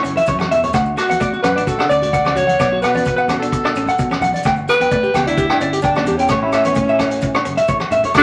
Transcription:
Already playing: alto saxophone E4
0.03 fingered electric bass F#1, clean electric guitar C#4, closed hi-hat, maracas
0.17 clean electric guitar E5, closed hi-hat, high conga
0.26 fingered electric bass F#2, clean electric guitar C#5, kick, closed hi-hat, high conga, maracas
0.39 clean electric guitar C#4, cross-stick, high conga, low agogo, maracas
0.51 fingered electric bass E2, clean electric guitar E5, closed hi-hat, low conga
0.63 clean electric guitar C#5, closed hi-hat, low conga, maracas
0.73 fingered electric bass D2, clean electric guitar A3 F#5, kick, cross-stick, closed hi-hat, low agogo, maracas
0.85 maracas
0.97 alto saxophone F#4, clean electric guitar F#4, cross-stick, closed hi-hat, low agogo, maracas
1.09 clean electric guitar B3 F#5, closed hi-hat, high conga, maracas
1.20 clean electric guitar A3 D5, kick, closed hi-hat, maracas
1.33 clean electric guitar F#4, maracas
1.42 fingered electric bass F#2, clean electric guitar C#4 F#5, alto saxophone B4, cross-stick, closed hi-hat, high conga, low conga, low agogo, maracas
1.56 fingered electric bass A1, clean electric guitar D4 D5, closed hi-hat
1.67 clean electric guitar F#4, alto saxophone A4, kick, closed hi-hat, maracas
1.79 fingered electric bass D3, clean electric guitar D4 F#5, cross-stick, low agogo, maracas
1.89 fingered electric bass D2, clean electric guitar C#4 D5, alto saxophone D5, closed hi-hat, maracas
2.02 clean electric guitar F#4, closed hi-hat, low conga, maracas
2.13 clean electric guitar F#5, kick, closed hi-hat, maracas
2.25 fingered electric bass C#2, clean electric guitar C#4 D5, cross-stick, high conga, low agogo, maracas
2.35 clean electric guitar F#4, alto saxophone C#5, closed hi-hat, high conga, low conga, maracas
2.47 clean electric guitar F#5, closed hi-hat, high conga, maracas
2.59 fingered electric bass B1, clean electric guitar B3 D5, kick, cross-stick, closed hi-hat, low agogo, maracas
2.72 clean electric guitar F#4
2.82 fingered electric bass B2, alto saxophone B4, clean electric guitar F#5, cross-stick, closed hi-hat, low agogo, maracas
2.94 clean electric guitar C#4 D5, closed hi-hat, high conga, maracas
3.05 clean electric guitar B3, kick, closed hi-hat, maracas
3.16 alto saxophone B4, clean electric guitar F#5, maracas
3.28 clean electric guitar C#4, cross-stick, closed hi-hat, high conga, low conga, low agogo, maracas
3.39 clean electric guitar D4, alto saxophone A4, closed hi-hat
3.52 kick, closed hi-hat, maracas
3.65 clean electric guitar D4 D5, cross-stick, low agogo, maracas
3.75 fingered electric bass A1, clean electric guitar C#4, closed hi-hat, maracas
3.86 clean electric guitar F#5, closed hi-hat, low conga, maracas
3.98 fingered electric bass B2, muted clean electric guitar stroke, kick, closed hi-hat, maracas
4.11 clean electric guitar C#4, cross-stick, high conga, low agogo, maracas
4.21 fingered electric bass B1, clean electric guitar F#5, closed hi-hat, high conga, low conga, maracas
4.32 clean electric guitar D5, closed hi-hat, high conga, maracas
4.43 fingered electric bass G1, clean electric guitar A3 G5, kick, cross-stick, closed hi-hat, low agogo, maracas
4.56 maracas
4.68 alto saxophone B4, muted clean electric guitar stroke, cross-stick, closed hi-hat, low agogo, maracas
4.80 clean electric guitar B3 G5, closed hi-hat, high conga, maracas
4.91 clean electric guitar A3 D5, kick, closed hi-hat, maracas
5.03 clean electric guitar G4, maracas
5.14 fingered electric bass C#2, clean electric guitar B3 G5, alto saxophone G4, cross-stick, closed hi-hat, high conga, low conga, low agogo, maracas
5.27 fingered electric bass D2, clean electric guitar D4 D5, alto saxophone E4, closed hi-hat
5.37 clean electric guitar G4, kick, closed hi-hat, maracas
5.50 fingered electric bass G2, clean electric guitar D4 G5, cross-stick, low agogo, maracas
5.61 fingered electric bass G1, clean electric guitar C#4 D5, closed hi-hat, maracas
5.73 clean electric guitar G4, closed hi-hat, maracas
5.82 alto saxophone D4, clean electric guitar G5, kick, closed hi-hat, maracas
5.95 fingered electric bass E2, clean electric guitar C#4 D5, cross-stick, high conga, low agogo, maracas
6.06 clean electric guitar G4, closed hi-hat, high conga, low conga, maracas
6.17 alto saxophone C#4, clean electric guitar G5, closed hi-hat, maracas
6.28 fingered electric bass A1, clean electric guitar C#5, kick, cross-stick, closed hi-hat, low agogo, maracas
6.33 clean electric guitar A3
6.43 clean electric guitar E4
6.52 fingered electric bass A2, clean electric guitar E5, cross-stick, closed hi-hat, low agogo, maracas
6.64 clean electric guitar B3 C#5, closed hi-hat, high conga, maracas
6.75 clean electric guitar A3, kick, closed hi-hat, maracas
6.89 clean electric guitar E5, maracas
6.99 clean electric guitar C#4, cross-stick, closed hi-hat, high conga, low conga, low agogo, maracas
7.11 closed hi-hat, maracas
7.21 kick, closed hi-hat, maracas
7.34 clean electric guitar D4 C#5, cross-stick, low agogo, maracas
7.45 fingered electric bass F#1, clean electric guitar C#4, closed hi-hat, maracas
7.57 clean electric guitar E5, closed hi-hat, low conga, maracas
7.68 fingered electric bass A2, clean electric guitar C#5, kick, closed hi-hat, high conga, maracas
7.80 muted clean electric guitar stroke, cross-stick, high conga, low agogo, maracas
7.91 fingered electric bass A1, clean electric guitar E5, closed hi-hat, low conga, maracas
8.04 clean electric guitar C#5, closed hi-hat, low conga, maracas
8.14 fingered electric bass D2, clean electric guitar A3, transistor combo organ D4 F#4 A4, kick, cross-stick, closed hi-hat, low agogo, maracas

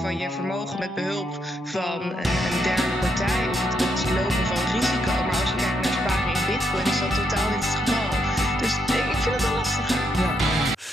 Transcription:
Already playing: fingered electric bass E2, clean electric guitar E3
0.20 clean electric guitar C#3
0.72 clean electric guitar G3
0.97 clean electric guitar D3
1.74 clean electric guitar F#3
2.25 fingered electric bass B1, clean electric guitar B2 F#3 A3 D4 F#4, kick, crash
2.50 fingered electric bass B1, clean electric guitar B2 F#3 A3 D4 F#4, closed hi-hat
2.76 fingered electric bass B1, clean electric guitar B2 F#3 A3 D4 F#4, snare, closed hi-hat, tambourine
3.01 fingered electric bass B1, clean electric guitar B2 F#3 A3 D4 F#4, kick, closed hi-hat
3.27 fingered electric bass B2, clean electric guitar B2 F#3 A3 D4 F#4, kick, closed hi-hat
3.53 fingered electric bass B1, clean electric guitar B2 F#3 A3 D4 F#4, closed hi-hat
3.79 fingered electric bass B1, clean electric guitar B2 F#3 A3 D4 F#4, snare, closed hi-hat, tambourine
4.04 fingered electric bass B1, clean electric guitar B2 F#3 A3 D4 F#4, kick, closed hi-hat
4.29 fingered electric bass B1, clean electric guitar B2 F#3 A3 D4 F#4, kick, closed hi-hat
4.56 fingered electric bass B1, clean electric guitar B2 F#3 A3 D4 F#4, closed hi-hat
4.81 fingered electric bass B1, clean electric guitar B2 F#3 A3 D4 F#4, snare, closed hi-hat, tambourine
5.06 fingered electric bass B1, clean electric guitar B2 F#3 A3 D4 F#4, kick, closed hi-hat
5.32 fingered electric bass B1, clean electric guitar B2 F#3 A3 D4 F#4, kick, closed hi-hat
5.56 fingered electric bass B1, clean electric guitar B2 F#3 A3 D4 F#4, closed hi-hat
5.83 fingered electric bass B1, clean electric guitar B2 F#3 A3 D4 F#4, snare, closed hi-hat, tambourine
6.08 fingered electric bass G1, clean electric guitar G3 B3 D4 A4, kick, closed hi-hat
6.34 fingered electric bass G1, clean electric guitar G3 B3 D4 A4, closed hi-hat
6.59 fingered electric bass G1, clean electric guitar G3 B3 D4 A4, closed hi-hat
6.74 snare
6.84 fingered electric bass G1, clean electric guitar G3 B3 D4 A4, snare, closed hi-hat, tambourine
7.09 fingered electric bass G1, clean electric guitar G3 B3 D4 A4, kick, closed hi-hat
7.34 fingered electric bass G2, clean electric guitar G3 B3 D4 A4, kick, closed hi-hat
7.61 fingered electric bass G1, clean electric guitar G3 B3 D4 A4, closed hi-hat
7.86 fingered electric bass G1, clean electric guitar G3 B3 D4 A4, snare, closed hi-hat, tambourine
8.11 fingered electric bass G1, clean electric guitar G3 B3 D4 A4, kick, closed hi-hat
8.37 fingered electric bass G1, clean electric guitar G3 B3 D4 A4, kick, closed hi-hat
8.62 fingered electric bass G1, clean electric guitar G3 B3 D4 A4, closed hi-hat
8.88 fingered electric bass G1, clean electric guitar G3 B3 D4 A4, snare, closed hi-hat, tambourine
9.13 fingered electric bass G1, clean electric guitar G3 B3 D4 A4, kick, closed hi-hat
9.39 fingered electric bass G1, clean electric guitar G3 B3 D4 A4, kick, closed hi-hat
9.64 fingered electric bass G1, clean electric guitar G3 B3 D4 A4, closed hi-hat
9.89 fingered electric bass G1, clean electric guitar G3 B3 D4 A4, snare, closed hi-hat, tambourine
10.14 fingered electric bass B1, clean electric guitar G3 B3 D4 A4, kick, closed hi-hat
10.39 fingered electric bass A1, clean electric guitar A2 E3 B3 C#4 E4, distorted electric guitar A3, kick, crash
10.65 fingered electric bass A1, clean electric guitar A2 E3 B3 C#4, distorted electric guitar A3, closed hi-hat
10.69 clean electric guitar E4

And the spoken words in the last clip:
van je vermogen met behulp van een, een derde partij of het, het lopen van risico. Maar als je kijkt naar sparen in Bitcoin, is dat totaal niet het geval. Dus ik vind het een lastige. Ja, ja, ja.